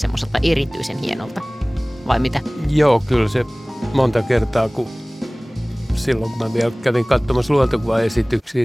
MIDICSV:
0, 0, Header, 1, 6, 480
1, 0, Start_track
1, 0, Tempo, 689655
1, 263, Time_signature, 4, 2, 24, 8
1, 5851, End_track
2, 0, Start_track
2, 0, Title_t, "Upright piano"
2, 0, Program_c, 0, 0
2, 0, Note_on_c, 0, 79, 93
2, 232, Note_off_c, 0, 79, 0
2, 495, Note_on_c, 0, 81, 80
2, 715, Note_off_c, 0, 81, 0
2, 975, Note_on_c, 0, 85, 87
2, 1102, Note_off_c, 0, 85, 0
2, 1455, Note_on_c, 0, 87, 85
2, 1814, Note_off_c, 0, 87, 0
2, 2185, Note_on_c, 0, 84, 100
2, 2539, Note_off_c, 0, 84, 0
2, 2569, Note_on_c, 0, 82, 75
2, 2658, Note_off_c, 0, 82, 0
2, 2671, Note_on_c, 0, 80, 75
2, 2883, Note_off_c, 0, 80, 0
2, 2897, Note_on_c, 0, 79, 85
2, 4072, Note_off_c, 0, 79, 0
2, 4339, Note_on_c, 0, 82, 82
2, 4557, Note_off_c, 0, 82, 0
2, 4830, Note_on_c, 0, 85, 77
2, 4951, Note_off_c, 0, 85, 0
2, 5306, Note_on_c, 0, 87, 82
2, 5659, Note_off_c, 0, 87, 0
2, 5851, End_track
3, 0, Start_track
3, 0, Title_t, "Saxophone section"
3, 0, Program_c, 1, 65
3, 267, Note_on_c, 1, 57, 86
3, 267, Note_on_c, 1, 65, 93
3, 267, Note_on_c, 1, 72, 101
3, 1917, Note_off_c, 1, 57, 0
3, 1917, Note_off_c, 1, 65, 0
3, 1917, Note_off_c, 1, 72, 0
3, 2185, Note_on_c, 1, 60, 85
3, 2186, Note_on_c, 1, 51, 94
3, 2186, Note_on_c, 1, 68, 101
3, 3836, Note_off_c, 1, 51, 0
3, 3836, Note_off_c, 1, 60, 0
3, 3836, Note_off_c, 1, 68, 0
3, 5067, Note_on_c, 1, 53, 82
3, 5067, Note_on_c, 1, 61, 91
3, 5067, Note_on_c, 1, 68, 94
3, 5851, Note_off_c, 1, 53, 0
3, 5851, Note_off_c, 1, 61, 0
3, 5851, Note_off_c, 1, 68, 0
3, 5851, End_track
4, 0, Start_track
4, 0, Title_t, "Tine electric piano"
4, 0, Program_c, 2, 4
4, 262, Note_on_c, 2, 53, 97
4, 264, Note_on_c, 2, 57, 87
4, 265, Note_on_c, 2, 60, 88
4, 267, Note_on_c, 2, 63, 88
4, 268, Note_on_c, 2, 65, 105
4, 607, Note_off_c, 2, 53, 0
4, 608, Note_off_c, 2, 57, 0
4, 609, Note_off_c, 2, 60, 0
4, 609, Note_off_c, 2, 63, 0
4, 610, Note_off_c, 2, 65, 0
4, 641, Note_on_c, 2, 53, 93
4, 643, Note_on_c, 2, 57, 86
4, 644, Note_on_c, 2, 60, 80
4, 646, Note_on_c, 2, 63, 87
4, 648, Note_on_c, 2, 65, 109
4, 959, Note_off_c, 2, 53, 0
4, 960, Note_off_c, 2, 57, 0
4, 960, Note_off_c, 2, 60, 0
4, 961, Note_off_c, 2, 63, 0
4, 962, Note_off_c, 2, 65, 0
4, 1118, Note_on_c, 2, 53, 92
4, 1119, Note_on_c, 2, 57, 86
4, 1120, Note_on_c, 2, 60, 89
4, 1123, Note_on_c, 2, 63, 82
4, 1124, Note_on_c, 2, 65, 110
4, 1437, Note_off_c, 2, 53, 0
4, 1438, Note_off_c, 2, 57, 0
4, 1438, Note_off_c, 2, 60, 0
4, 1440, Note_off_c, 2, 63, 0
4, 1440, Note_off_c, 2, 65, 0
4, 1459, Note_on_c, 2, 53, 100
4, 1461, Note_on_c, 2, 57, 78
4, 1462, Note_on_c, 2, 60, 88
4, 1463, Note_on_c, 2, 63, 92
4, 1465, Note_on_c, 2, 65, 107
4, 2023, Note_off_c, 2, 53, 0
4, 2024, Note_off_c, 2, 57, 0
4, 2025, Note_off_c, 2, 60, 0
4, 2026, Note_off_c, 2, 63, 0
4, 2026, Note_off_c, 2, 65, 0
4, 2189, Note_on_c, 2, 51, 98
4, 2190, Note_on_c, 2, 56, 93
4, 2192, Note_on_c, 2, 60, 83
4, 2193, Note_on_c, 2, 63, 89
4, 2195, Note_on_c, 2, 67, 108
4, 2530, Note_off_c, 2, 51, 0
4, 2531, Note_off_c, 2, 56, 0
4, 2532, Note_off_c, 2, 60, 0
4, 2533, Note_off_c, 2, 63, 0
4, 2533, Note_off_c, 2, 67, 0
4, 2550, Note_on_c, 2, 55, 86
4, 2553, Note_on_c, 2, 56, 85
4, 2554, Note_on_c, 2, 60, 83
4, 2556, Note_on_c, 2, 63, 77
4, 2557, Note_on_c, 2, 67, 100
4, 2653, Note_off_c, 2, 56, 0
4, 2655, Note_off_c, 2, 60, 0
4, 2656, Note_off_c, 2, 63, 0
4, 2660, Note_on_c, 2, 51, 107
4, 2661, Note_on_c, 2, 56, 89
4, 2663, Note_on_c, 2, 60, 87
4, 2665, Note_on_c, 2, 63, 77
4, 2666, Note_on_c, 2, 68, 100
4, 2680, Note_off_c, 2, 55, 0
4, 2683, Note_off_c, 2, 67, 0
4, 3332, Note_off_c, 2, 51, 0
4, 3333, Note_off_c, 2, 56, 0
4, 3334, Note_off_c, 2, 60, 0
4, 3335, Note_off_c, 2, 63, 0
4, 3335, Note_off_c, 2, 68, 0
4, 3377, Note_on_c, 2, 51, 89
4, 3379, Note_on_c, 2, 56, 88
4, 3380, Note_on_c, 2, 60, 91
4, 3382, Note_on_c, 2, 63, 83
4, 3384, Note_on_c, 2, 67, 100
4, 3827, Note_off_c, 2, 51, 0
4, 3828, Note_off_c, 2, 56, 0
4, 3829, Note_off_c, 2, 60, 0
4, 3830, Note_off_c, 2, 63, 0
4, 3831, Note_off_c, 2, 67, 0
4, 4099, Note_on_c, 2, 53, 96
4, 4100, Note_on_c, 2, 56, 93
4, 4103, Note_on_c, 2, 58, 95
4, 4103, Note_on_c, 2, 61, 87
4, 4105, Note_on_c, 2, 65, 99
4, 4445, Note_off_c, 2, 53, 0
4, 4446, Note_off_c, 2, 56, 0
4, 4447, Note_off_c, 2, 58, 0
4, 4448, Note_off_c, 2, 61, 0
4, 4448, Note_off_c, 2, 65, 0
4, 4477, Note_on_c, 2, 53, 93
4, 4478, Note_on_c, 2, 56, 85
4, 4480, Note_on_c, 2, 58, 87
4, 4481, Note_on_c, 2, 61, 88
4, 4482, Note_on_c, 2, 65, 101
4, 4797, Note_off_c, 2, 53, 0
4, 4797, Note_off_c, 2, 56, 0
4, 4798, Note_off_c, 2, 58, 0
4, 4799, Note_off_c, 2, 61, 0
4, 4799, Note_off_c, 2, 65, 0
4, 4958, Note_on_c, 2, 53, 84
4, 4960, Note_on_c, 2, 56, 88
4, 4961, Note_on_c, 2, 58, 89
4, 4963, Note_on_c, 2, 61, 83
4, 4964, Note_on_c, 2, 65, 102
4, 5277, Note_off_c, 2, 53, 0
4, 5278, Note_off_c, 2, 56, 0
4, 5279, Note_off_c, 2, 58, 0
4, 5280, Note_off_c, 2, 61, 0
4, 5280, Note_off_c, 2, 65, 0
4, 5297, Note_on_c, 2, 53, 94
4, 5298, Note_on_c, 2, 56, 87
4, 5300, Note_on_c, 2, 58, 84
4, 5301, Note_on_c, 2, 61, 85
4, 5303, Note_on_c, 2, 65, 105
4, 5851, Note_off_c, 2, 53, 0
4, 5851, Note_off_c, 2, 56, 0
4, 5851, Note_off_c, 2, 58, 0
4, 5851, Note_off_c, 2, 61, 0
4, 5851, Note_off_c, 2, 65, 0
4, 5851, End_track
5, 0, Start_track
5, 0, Title_t, "Fingered electric bass"
5, 0, Program_c, 3, 33
5, 19, Note_on_c, 3, 32, 90
5, 223, Note_off_c, 3, 32, 0
5, 267, Note_on_c, 3, 33, 102
5, 467, Note_off_c, 3, 33, 0
5, 1127, Note_on_c, 3, 32, 96
5, 1210, Note_off_c, 3, 32, 0
5, 1468, Note_on_c, 3, 33, 92
5, 1668, Note_off_c, 3, 33, 0
5, 2087, Note_on_c, 3, 31, 90
5, 2170, Note_off_c, 3, 31, 0
5, 2187, Note_on_c, 3, 32, 102
5, 2387, Note_off_c, 3, 32, 0
5, 2669, Note_on_c, 3, 32, 87
5, 2868, Note_off_c, 3, 32, 0
5, 3870, Note_on_c, 3, 33, 102
5, 4069, Note_off_c, 3, 33, 0
5, 4107, Note_on_c, 3, 34, 100
5, 4307, Note_off_c, 3, 34, 0
5, 4966, Note_on_c, 3, 32, 93
5, 5050, Note_off_c, 3, 32, 0
5, 5309, Note_on_c, 3, 34, 89
5, 5508, Note_off_c, 3, 34, 0
5, 5851, End_track
6, 0, Start_track
6, 0, Title_t, "Drums"
6, 17, Note_on_c, 9, 36, 86
6, 26, Note_on_c, 9, 42, 76
6, 86, Note_off_c, 9, 36, 0
6, 96, Note_off_c, 9, 42, 0
6, 173, Note_on_c, 9, 42, 57
6, 242, Note_off_c, 9, 42, 0
6, 264, Note_on_c, 9, 36, 115
6, 267, Note_on_c, 9, 42, 88
6, 334, Note_off_c, 9, 36, 0
6, 337, Note_off_c, 9, 42, 0
6, 408, Note_on_c, 9, 42, 37
6, 478, Note_off_c, 9, 42, 0
6, 506, Note_on_c, 9, 42, 85
6, 575, Note_off_c, 9, 42, 0
6, 650, Note_on_c, 9, 42, 53
6, 719, Note_off_c, 9, 42, 0
6, 741, Note_on_c, 9, 38, 122
6, 750, Note_on_c, 9, 42, 86
6, 810, Note_off_c, 9, 38, 0
6, 819, Note_off_c, 9, 42, 0
6, 888, Note_on_c, 9, 42, 36
6, 958, Note_off_c, 9, 42, 0
6, 992, Note_on_c, 9, 42, 70
6, 1061, Note_off_c, 9, 42, 0
6, 1120, Note_on_c, 9, 42, 51
6, 1123, Note_on_c, 9, 36, 95
6, 1190, Note_off_c, 9, 42, 0
6, 1193, Note_off_c, 9, 36, 0
6, 1229, Note_on_c, 9, 36, 98
6, 1236, Note_on_c, 9, 42, 99
6, 1299, Note_off_c, 9, 36, 0
6, 1306, Note_off_c, 9, 42, 0
6, 1366, Note_on_c, 9, 42, 36
6, 1436, Note_off_c, 9, 42, 0
6, 1466, Note_on_c, 9, 36, 90
6, 1466, Note_on_c, 9, 42, 81
6, 1535, Note_off_c, 9, 36, 0
6, 1536, Note_off_c, 9, 42, 0
6, 1606, Note_on_c, 9, 42, 51
6, 1676, Note_off_c, 9, 42, 0
6, 1709, Note_on_c, 9, 42, 102
6, 1710, Note_on_c, 9, 38, 108
6, 1778, Note_off_c, 9, 42, 0
6, 1780, Note_off_c, 9, 38, 0
6, 1840, Note_on_c, 9, 36, 89
6, 1845, Note_on_c, 9, 42, 35
6, 1910, Note_off_c, 9, 36, 0
6, 1915, Note_off_c, 9, 42, 0
6, 1946, Note_on_c, 9, 42, 74
6, 2016, Note_off_c, 9, 42, 0
6, 2092, Note_on_c, 9, 42, 57
6, 2162, Note_off_c, 9, 42, 0
6, 2184, Note_on_c, 9, 36, 120
6, 2187, Note_on_c, 9, 42, 87
6, 2254, Note_off_c, 9, 36, 0
6, 2256, Note_off_c, 9, 42, 0
6, 2327, Note_on_c, 9, 42, 37
6, 2397, Note_off_c, 9, 42, 0
6, 2424, Note_on_c, 9, 42, 81
6, 2493, Note_off_c, 9, 42, 0
6, 2568, Note_on_c, 9, 42, 53
6, 2637, Note_off_c, 9, 42, 0
6, 2660, Note_on_c, 9, 38, 119
6, 2669, Note_on_c, 9, 42, 86
6, 2729, Note_off_c, 9, 38, 0
6, 2738, Note_off_c, 9, 42, 0
6, 2910, Note_on_c, 9, 42, 69
6, 2980, Note_off_c, 9, 42, 0
6, 3040, Note_on_c, 9, 42, 51
6, 3043, Note_on_c, 9, 36, 93
6, 3110, Note_off_c, 9, 42, 0
6, 3113, Note_off_c, 9, 36, 0
6, 3155, Note_on_c, 9, 42, 94
6, 3225, Note_off_c, 9, 42, 0
6, 3287, Note_on_c, 9, 42, 37
6, 3356, Note_off_c, 9, 42, 0
6, 3386, Note_on_c, 9, 42, 79
6, 3456, Note_off_c, 9, 42, 0
6, 3527, Note_on_c, 9, 42, 50
6, 3597, Note_off_c, 9, 42, 0
6, 3629, Note_on_c, 9, 42, 102
6, 3631, Note_on_c, 9, 38, 110
6, 3699, Note_off_c, 9, 42, 0
6, 3700, Note_off_c, 9, 38, 0
6, 3765, Note_on_c, 9, 42, 35
6, 3835, Note_off_c, 9, 42, 0
6, 3866, Note_on_c, 9, 42, 77
6, 3936, Note_off_c, 9, 42, 0
6, 4013, Note_on_c, 9, 42, 59
6, 4082, Note_off_c, 9, 42, 0
6, 4105, Note_on_c, 9, 36, 118
6, 4108, Note_on_c, 9, 42, 91
6, 4174, Note_off_c, 9, 36, 0
6, 4178, Note_off_c, 9, 42, 0
6, 4347, Note_on_c, 9, 42, 83
6, 4416, Note_off_c, 9, 42, 0
6, 4491, Note_on_c, 9, 42, 54
6, 4560, Note_off_c, 9, 42, 0
6, 4581, Note_on_c, 9, 38, 120
6, 4590, Note_on_c, 9, 42, 89
6, 4651, Note_off_c, 9, 38, 0
6, 4660, Note_off_c, 9, 42, 0
6, 4728, Note_on_c, 9, 42, 35
6, 4798, Note_off_c, 9, 42, 0
6, 4833, Note_on_c, 9, 42, 71
6, 4902, Note_off_c, 9, 42, 0
6, 4961, Note_on_c, 9, 42, 51
6, 4964, Note_on_c, 9, 36, 91
6, 5031, Note_off_c, 9, 42, 0
6, 5033, Note_off_c, 9, 36, 0
6, 5069, Note_on_c, 9, 36, 98
6, 5076, Note_on_c, 9, 42, 100
6, 5139, Note_off_c, 9, 36, 0
6, 5146, Note_off_c, 9, 42, 0
6, 5306, Note_on_c, 9, 36, 95
6, 5306, Note_on_c, 9, 42, 82
6, 5375, Note_off_c, 9, 36, 0
6, 5376, Note_off_c, 9, 42, 0
6, 5446, Note_on_c, 9, 42, 51
6, 5516, Note_off_c, 9, 42, 0
6, 5549, Note_on_c, 9, 42, 100
6, 5550, Note_on_c, 9, 38, 113
6, 5618, Note_off_c, 9, 42, 0
6, 5620, Note_off_c, 9, 38, 0
6, 5680, Note_on_c, 9, 36, 93
6, 5686, Note_on_c, 9, 42, 35
6, 5750, Note_off_c, 9, 36, 0
6, 5755, Note_off_c, 9, 42, 0
6, 5786, Note_on_c, 9, 42, 77
6, 5851, Note_off_c, 9, 42, 0
6, 5851, End_track
0, 0, End_of_file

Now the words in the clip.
semmoiselta erityisen hienolta. Vai mitä? Joo, kyllä se monta kertaa, kun silloin kun mä vielä kävin katsomassa luontokuvaesityksiä,